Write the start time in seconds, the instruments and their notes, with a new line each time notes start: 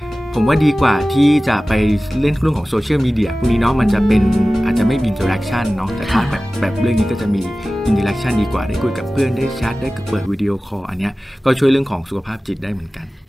Already playing: upright bass A#1, alto saxophone F4
0.12 cross-stick, closed hi-hat
0.34 alto saxophone G#4, closed hi-hat
0.56 upright bass F2, alto saxophone G4, kick, closed hi-hat
0.78 upright bass F2, kick, closed hi-hat
1.00 upright bass F2, cross-stick, closed hi-hat
1.23 closed hi-hat
1.45 alto saxophone D#4, kick, closed hi-hat
1.67 upright bass F#1, alto saxophone E4, kick, cross-stick, closed hi-hat
1.89 alto saxophone D#4, closed hi-hat
2.11 cross-stick, closed hi-hat
2.33 upright bass C#2, kick, closed hi-hat
2.55 upright bass C#2, kick, closed hi-hat
2.77 upright bass C#2, closed hi-hat
3.00 cross-stick, closed hi-hat
3.22 kick, closed hi-hat
3.27 alto saxophone E4
3.44 upright bass F1, nylon-string guitar F3 A3 E4 G4, alto saxophone F4, kick, closed hi-hat, shaker
3.66 alto saxophone G4, cross-stick, closed hi-hat, shaker
3.88 alto saxophone A4, closed hi-hat, shaker
4.10 upright bass C2, nylon-string guitar A3 C4 F#4, alto saxophone F#4, kick, closed hi-hat, shaker
4.32 upright bass D2, nylon-string guitar D3, kick, closed hi-hat, shaker
4.54 upright bass A1, cross-stick, closed hi-hat, shaker
4.76 nylon-string guitar A3 C4 F#4, alto saxophone E4, closed hi-hat, shaker
4.98 alto saxophone D4, kick, closed hi-hat, shaker
5.20 upright bass G1, nylon-string guitar G2 F3 A#3 C#4, alto saxophone F4, kick, cross-stick, closed hi-hat, shaker
5.43 alto saxophone D#4, closed hi-hat, shaker
5.65 cross-stick, closed hi-hat, shaker
5.87 upright bass A#1, nylon-string guitar G3 A#3 E4, violin section F4, kick, closed hi-hat, shaker
6.09 upright bass C2, nylon-string guitar C3, violin section G#4, kick, closed hi-hat, shaker
6.31 upright bass G2, violin section G4, closed hi-hat, shaker
6.53 nylon-string guitar G3 A#3 E4, cross-stick, closed hi-hat, shaker
6.75 alto saxophone D#4, kick, closed hi-hat, shaker
6.97 upright bass F2, nylon-string guitar F3 A#3 D#4 G#4, kick, closed hi-hat, shaker
7.19 cross-stick, closed hi-hat, shaker
7.41 alto saxophone F4, closed hi-hat, shaker
7.63 upright bass C2, nylon-string guitar A#3 D#4 G#4, alto saxophone G#4, kick, closed hi-hat, shaker
7.85 upright bass C2, nylon-string guitar C3, alto saxophone G4, kick, closed hi-hat, shaker
8.07 upright bass C2, alto saxophone F4, cross-stick, closed hi-hat, shaker
8.30 nylon-string guitar A#3 D#4 G#4, alto saxophone F4, closed hi-hat, shaker
8.52 alto saxophone D#4, kick, closed hi-hat, shaker
8.73 upright bass G2, nylon-string guitar G2 F3 A#3 C#4, kick, cross-stick, closed hi-hat, shaker
8.77 alto saxophone F4
8.96 alto saxophone G4, closed hi-hat, shaker
9.18 cross-stick, closed hi-hat, shaker
9.40 upright bass C#3, nylon-string guitar A#3 E4, violin section C5, kick, closed hi-hat, shaker
9.62 upright bass C2, nylon-string guitar C3, violin section A#4, kick, closed hi-hat, shaker
9.84 upright bass G2, violin section G#4, closed hi-hat, shaker
10.07 nylon-string guitar A#3 E4 G#4, violin section G4, cross-stick, closed hi-hat, shaker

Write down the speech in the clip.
ผมว่าดีกว่าที่จะไป เล่นเรื่องของโซเชียลมีเดียพวกนี้เนาะมันจะเป็นอืมอาจจะไม่มี interaction เนาะแต่ถ้าค่ะแบบแบบเรื่องนี้ก็จะมี interaction ดีกว่าได้คุยกับเพื่อนได้แชทได้เปิด video call อันเนี้ยก็ช่วยเรื่องของสุขภาพจิตได้เหมือนกัน